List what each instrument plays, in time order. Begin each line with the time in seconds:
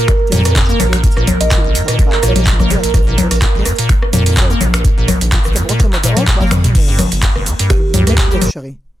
Already playing: analog synth pad A#4
0.08 acid bass A#3, kalimba A#4, finger snap, kick, cross-stick, closed hi-hat, shaker
0.32 analog synth bass F2, acid bass A#2, open hi-hat, low conga, shaker
0.45 acid bass A#2, cross-stick, closed hi-hat, shaker
0.56 acid bass A#2, kick, clap, closed hi-hat, shaker
0.69 acid bass A#3, shaker
0.80 analog synth bass A#1, acid bass G#2, cross-stick, open hi-hat, low conga, shaker
0.93 acid bass A#1, finger snap, open hi-hat, shaker
1.03 acid bass A#2, kick, closed hi-hat, shaker
1.16 analog synth bass A#1, acid bass A#2, cross-stick
1.27 acid bass A#1, open hi-hat, low conga, shaker
1.40 analog synth bass A#1, kalimba D#5, closed hi-hat, shaker
1.51 acid bass A#2, finger snap, kick, cross-stick, clap, closed hi-hat, shaker
1.64 analog synth bass G#1, acid bass A#1
1.75 acid bass G#2, open hi-hat, shaker
1.88 acid bass A#2, cross-stick, closed hi-hat, shaker
1.99 acid bass A#3, kick, closed hi-hat, shaker
2.12 clap
2.23 analog synth bass A#1, acid bass A#2, cross-stick, open hi-hat, shaker
2.36 closed hi-hat, low conga, shaker
2.46 acid bass A#2, kick, clap, open hi-hat, shaker
2.59 acid bass A#3, kick, cross-stick, low conga, shaker
2.70 acid bass G#2, open hi-hat, low conga, shaker
2.83 acid bass A#1, closed hi-hat, shaker
2.94 analog synth bass A#1, acid bass A#2, kick, cross-stick, closed hi-hat, shaker
3.07 acid bass A#2
3.18 acid bass A#1, open hi-hat, low conga, shaker
3.31 analog synth bass A#1, cross-stick, closed hi-hat, shaker
3.42 acid bass A#2, kick, clap, closed hi-hat, shaker
3.55 analog synth bass G#1, acid bass A#1
3.65 acid bass G#2, cross-stick, open hi-hat, shaker
3.78 acid bass A#2, closed hi-hat, shaker
3.89 acid bass A#3, finger snap, kick, closed hi-hat, shaker
4.02 cross-stick
4.13 analog synth bass F2, acid bass A#2, open hi-hat, low conga, shaker
4.26 acid bass A#2, closed hi-hat, shaker
4.37 kick, cross-stick, clap, closed hi-hat, shaker
4.50 acid bass A#3, shaker
4.61 analog synth bass A#1, acid bass G#2, open hi-hat, low conga, shaker
4.74 acid bass A#1, finger snap, cross-stick, open hi-hat, shaker
4.84 acid bass A#2, kick, closed hi-hat, shaker
4.98 analog synth bass A#1, acid bass A#2
5.08 acid bass A#1, cross-stick, open hi-hat, low conga, shaker
5.21 analog synth bass A#1, closed hi-hat, shaker
5.32 acid bass A#2, finger snap, kick, clap, closed hi-hat, shaker
5.45 analog synth bass G#1, acid bass A#1, cross-stick, shaker
5.56 acid bass G#2, open hi-hat, shaker
5.69 acid bass A#2, closed hi-hat, shaker
5.80 acid bass A#3, kick, cross-stick, closed hi-hat, shaker
5.93 clap, shaker
6.04 acid bass A#2, open hi-hat, shaker
6.17 acid bass A#2, cross-stick, closed hi-hat, low conga, shaker
6.27 acid bass A#2, kick, clap, open hi-hat, shaker
6.40 acid bass A#3, kick, low conga, shaker
6.51 analog synth bass F2, acid bass G#2, finger snap, cross-stick, open hi-hat, high tom, low conga, shaker
6.64 acid bass A#1, closed hi-hat, mid tom, shaker
6.75 analog synth bass G1, acid bass G2, analog synth pad A#4, kick, closed hi-hat, crash, shaker
6.88 acid bass G2
6.99 acid bass G1, cross-stick, open hi-hat, low conga, shaker
7.12 analog synth bass G1, closed hi-hat, shaker
7.22 acid bass G2, kick, clap, closed hi-hat, shaker
7.36 analog synth bass F1, acid bass G1, cross-stick
7.46 acid bass F2, open hi-hat, shaker
7.59 acid bass G2, closed hi-hat, shaker
7.70 acid bass G3, kalimba G4, finger snap, kick, cross-stick, closed hi-hat, shaker
7.94 analog synth bass D2, acid bass G2, open hi-hat, low conga, shaker
8.07 acid bass G2, cross-stick, closed hi-hat, shaker
8.18 acid bass G2, kick, clap, closed hi-hat, shaker
8.31 acid bass G3, shaker
8.41 analog synth bass G1, acid bass F2, cross-stick, open hi-hat, low conga, shaker